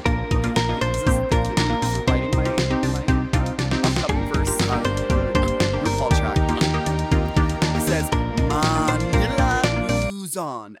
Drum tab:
HH |x-xxx-xxx-xxx-ox|x-xxx-oxx-xxx-ox|x-xxx-xxx-xxx-ox|x-xxx-xxx-xxx-ox|
SD |----o-------o---|----o-------oooo|----o-------o---|----o-------o---|
BD |o-o-----o-o-----|o-o-----o-o-----|o-o-----o-o-----|o-o-----o-o-----|

HH |x-xxx-xxx-xxx-ox|
SD |----o-------o---|
BD |o-o-----o-o-----|